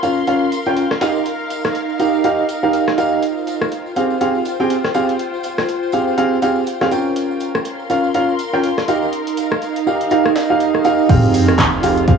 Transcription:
Already playing: A#4 F5 C6
0.03 C#4 F4 A#4 F5, closed hi-hat, tambourine
0.17 tambourine
0.27 C#4 F4 A#4 F5, closed hi-hat, tambourine
0.41 tambourine
0.52 closed hi-hat, tambourine
0.66 C#4 F4 A#4 G5, tambourine
0.77 closed hi-hat, tambourine
0.91 cross-stick, snare, tambourine
1.01 D#4 G4 A#4 F5, snare, closed hi-hat, tambourine
1.15 tambourine
1.25 closed hi-hat, tambourine
1.40 tambourine
1.50 closed hi-hat, tambourine
1.64 cross-stick, snare, tambourine
1.75 closed hi-hat, tambourine
1.89 tambourine
2.00 D#4 G4 A#4 F5, closed hi-hat, tambourine
2.14 tambourine
2.24 D#4 G4 A#4 F5, closed hi-hat, tambourine
2.39 tambourine
2.49 closed hi-hat, tambourine
2.63 D#4 G4 A#4 F5, tambourine
2.73 closed hi-hat, tambourine
2.88 cross-stick, snare
2.98 D#4 G4 A#4 F5, closed hi-hat, tambourine
3.12 tambourine
3.23 F4, closed hi-hat, tambourine
3.30 C5
3.38 tambourine
3.44 G5, closed hi-hat
3.48 tambourine
3.62 cross-stick, tambourine
3.72 closed hi-hat, tambourine
3.86 tambourine
3.96 C4 G4 G#4 F5, closed hi-hat, tambourine
4.10 tambourine
4.21 C4 G4 G#4 F5, closed hi-hat, tambourine
4.35 tambourine
4.45 closed hi-hat, tambourine
4.60 C4 G4 G#4 G5, tambourine
4.70 closed hi-hat, tambourine
4.84 cross-stick, snare, tambourine
4.94 C4 G4 G#4 F5, closed hi-hat, tambourine
5.09 closed hi-hat, tambourine
5.19 closed hi-hat, tambourine
5.34 tambourine
5.43 closed hi-hat, tambourine
5.58 cross-stick, snare, tambourine
5.69 closed hi-hat, tambourine
5.83 tambourine
5.92 C4 G4 G#4 F5, closed hi-hat, tambourine
6.07 tambourine
6.18 C4 G4 G#4 F5, closed hi-hat, tambourine
6.33 tambourine
6.42 C4 G4 G#4 F5, closed hi-hat, tambourine
6.56 tambourine
6.66 closed hi-hat, tambourine
6.81 C4 G4 G#4 F5, cross-stick, snare, tambourine
6.91 C#4 F4 A#4 G5, closed hi-hat, tambourine
7.05 tambourine
7.12 F5, closed hi-hat
7.17 tambourine
7.31 tambourine
7.40 closed hi-hat, tambourine
7.55 cross-stick, tambourine
7.64 closed hi-hat, tambourine
7.69 C6
7.79 tambourine
7.90 C#4 F4 A#4 F5, closed hi-hat, tambourine
8.04 tambourine
8.14 C#4 F4 A#4 F5, closed hi-hat, tambourine
8.29 tambourine
8.39 closed hi-hat, tambourine
8.53 C#4 F4 A#4 G5, tambourine
8.64 closed hi-hat, tambourine
8.77 cross-stick, snare, tambourine
8.88 D#4 G4 A#4 F5, closed hi-hat, tambourine
9.02 tambourine
9.13 closed hi-hat, tambourine
9.27 closed hi-hat, tambourine
9.37 closed hi-hat, tambourine
9.51 cross-stick, tambourine
9.62 closed hi-hat, tambourine
9.76 closed hi-hat, tambourine
9.87 D#4 G4 A#4 F5, tambourine
10.01 closed hi-hat, tambourine
10.10 D#4 G4 A#4 F5, closed hi-hat, tambourine
10.26 cross-stick, tambourine
10.36 snare, closed hi-hat, tambourine
10.50 D#4 G4 A#4 F5, tambourine
10.60 closed hi-hat, tambourine
10.75 cross-stick, tambourine
10.84 D#4 G4 A#4 F5, closed hi-hat, tambourine
10.99 tambourine
11.09 F1 C4 F4 G4 G#4 F5, kick, closed hi-hat, crash, tambourine, sub drop, shaker
11.24 tambourine
11.34 closed hi-hat, open hi-hat, tambourine, shaker
11.47 C5, cross-stick, tambourine, shaker
11.59 kick, snare, clap, closed hi-hat, tambourine, shaker
11.73 tambourine
11.83 F1 C4 G4 G#4 F5, closed hi-hat, open hi-hat, tambourine, shaker
11.97 closed hi-hat, tambourine, shaker
12.03 G5
12.08 F1 C4 G4 G#4 F5, kick, closed hi-hat, tambourine, shaker

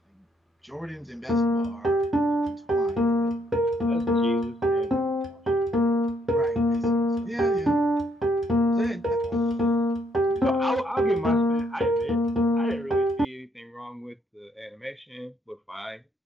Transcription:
1.29 A#3
1.85 G4
2.13 D4
2.69 G4
2.96 A#3
3.52 A#4
3.80 A#3
4.07 A#3
4.62 G4
4.91 C4
5.46 G4
5.73 A#3
6.28 A#4
6.56 A#3
6.84 A#3
7.39 G4
7.66 D4
8.22 G4
8.50 A#3
9.04 A#4
9.32 A#3
9.59 A#3
10.15 G4
10.42 C4
10.97 G4
11.25 A#3
11.81 A#4
12.09 A#3
12.36 A#3
12.91 G4
13.19 D4

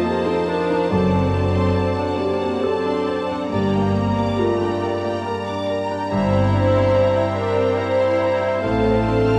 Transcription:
Already playing: F2 F3 C4 D4 D#4 C5 D#5 A5
0.01 A#3 G4 A5
0.05 A4
0.24 C4 D#4 A4 C6
0.45 D4 A#4 C5 A5
0.68 D#4 F5
0.89 F#1 F#2 F#3 C4 A4 D5
1.11 C4 F#5
1.33 D4 A5
1.54 C4 C6
1.75 C5 A5
1.97 D4 F#5
2.18 A#3 G4 C5 D5
2.42 C4 F#5
2.63 C4 A4 A5
2.85 D4 C6
3.07 C5 A5
3.28 D4 F#5
3.50 G1 G2 G3 A#3 G4 D5 A#5
3.74 A#3 G5
3.96 C4 A#5
4.19 A#3 D6
4.38 A3 F4 A#4 A#5
4.61 D4 G5
4.82 A#4 D5
5.04 A#3 G5
5.26 A#4 A#5
5.48 D4 D6
5.69 A#4 A#5
5.91 D4 G5
6.11 G1 G2 E4 C5 E5
6.32 C4 G5
6.54 D4 A#5
6.74 C4 C6
6.95 C5 A#5
7.15 E4 G5
7.37 D4 A#4 C5 E5
7.56 C4 G5
7.77 E4 A#4 C5 A#5
7.99 E4 C6
8.19 C5 A#5
8.41 E4 G5
8.61 A1 A2 A3 C4 A4 F5 A5
8.85 C4 A5
9.06 D4 C6
9.28 C4 F6

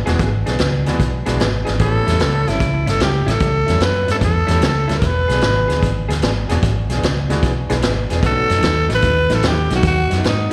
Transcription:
0.06 E1 E3 G#3 B3 D4 E4 F#4 G#4, snare, closed hi-hat
0.19 G#1, kick, snare, closed hi-hat
0.46 B1 E3 B3 D4 G#4, snare, closed hi-hat
0.59 C#2, snare, closed hi-hat
0.86 D2 E3 G#3 B3 D4 E4 F#4 G#4, snare, closed hi-hat
0.99 B1, kick, snare, closed hi-hat
1.26 B1 E3 G#3 B3 D4 E4 F#4 G#4, snare, closed hi-hat
1.40 G#1, snare, closed hi-hat
1.65 G#1 E3 B3 D4 G#4, snare, closed hi-hat
1.79 A1 A3 B3 C#4 E4 G4 A4, kick, snare, closed hi-hat
2.07 E2 A2 G3 C#4 E4, snare, closed hi-hat
2.20 C#2, snare, closed hi-hat
2.46 G1 A2 G3 C#4 E4, snare, closed hi-hat
2.60 C#2, kick, snare, closed hi-hat
2.86 G1 A2 G3 C#4 E4 A4, snare, closed hi-hat
3.00 C#2 G4, snare, closed hi-hat
3.26 A1 A2 G3 C#4 E4 A4, snare, closed hi-hat
3.40 C#2, kick, snare, closed hi-hat
3.66 E2 A2 G3 C#4 E4, snare, closed hi-hat
3.80 F#2 B4, snare, closed hi-hat
4.08 G2 A2 G3 C#4 E4 A4, snare, closed hi-hat
4.21 E2 A4, kick, snare, closed hi-hat
4.47 E2 A2 G3 A3 B3 C#4 E4 G4, snare, closed hi-hat
4.62 C#2, snare, closed hi-hat
4.88 D2 A2 G3 C#4 E4, snare, closed hi-hat
4.98 E1 A#4, kick, closed hi-hat
5.03 B4, snare
5.28 B1 E3 B3 D4 G#4, snare, closed hi-hat
5.41 G#1, snare, closed hi-hat
5.68 D2 E3 B3 D4 G#4, snare, closed hi-hat
5.82 G#1, kick, snare, closed hi-hat
6.09 D2 E3 B3 D4 G#4, snare, closed hi-hat
6.22 G#1, snare, closed hi-hat
6.49 E1 E3 G#3 B3 D4 E4 F#4 G#4, snare, closed hi-hat
6.63 G#1, kick, snare, closed hi-hat
6.89 B1 E3 B3 D4 G#4, snare, closed hi-hat
7.03 C#2, snare, closed hi-hat
7.29 D2 E3 G#3 B3 D4 E4 F#4 G#4, snare, closed hi-hat
7.43 B1, kick, snare, closed hi-hat
7.69 B1 E3 G#3 B3 D4 E4 G#4, snare, closed hi-hat
7.82 G#1, snare, closed hi-hat
8.10 E1 E3 B3 D4 G#4, snare, closed hi-hat
8.23 B1 A3 B3 C#4 D#4 F#4 A4, kick, snare, closed hi-hat
8.49 F#2 B2 F#3 A3 D#4, snare, closed hi-hat
8.62 D#2, snare, closed hi-hat
8.89 A1 B2 F#3 A3 D#4, snare, closed hi-hat
8.95 B4
9.02 D#2, kick, snare, closed hi-hat
9.29 A1 B2 F#3 A3 D#4, snare, closed hi-hat
9.34 A4
9.43 D#2, snare, closed hi-hat
9.47 G4
9.70 B1 B2 F#3 A3 D#4, snare, closed hi-hat
9.75 F#4
9.83 D#2, kick, snare, closed hi-hat
9.87 F#4
10.10 F#2 B2 F#3 A3 D#4, snare, closed hi-hat
10.24 G#2 D#4, snare, closed hi-hat

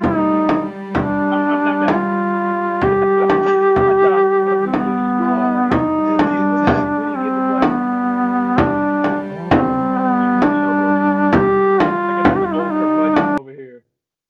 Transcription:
Already playing: G3
0.04 D#4, frame drum
0.49 frame drum
0.95 D4, frame drum
1.88 F4, frame drum
2.82 G4, frame drum
3.30 frame drum
3.76 frame drum
4.67 C4
4.74 B3, frame drum
5.71 G3 D#4, frame drum
6.19 D4, frame drum
6.67 frame drum
7.10 D4
7.17 C4
7.62 B3, frame drum
8.58 D4, frame drum
9.04 frame drum
9.51 C4, frame drum
9.99 B3
10.42 D4, frame drum
11.33 G4, frame drum
11.80 F4, frame drum
12.25 frame drum
12.36 G4
12.45 F4
12.52 D#4
12.59 F4
12.71 D#4
13.15 D4, frame drum

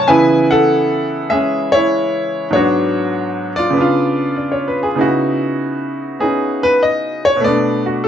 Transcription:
Already playing: C3
0.08 C#3 E3 B3 E4 B4 G#5
0.51 A4 F#5
1.30 G#3 C#4 G#4 E5
1.72 E4 C#5
2.51 G#2 F#3 B3 C#5
2.55 D4 F#4
3.56 F4 D5
3.70 C#3 B3
3.77 D4 F4
4.36 D5
4.52 C#5
4.68 B4
4.83 G#4
4.95 C#3 B3 D#4
4.99 E4 F#4
6.20 B3 C#4 D#4 G#4
6.63 B4
6.83 D#5
7.25 C#5
7.36 B2
7.41 A3 B3 D5
7.47 D4
7.86 F#4
8.04 A4

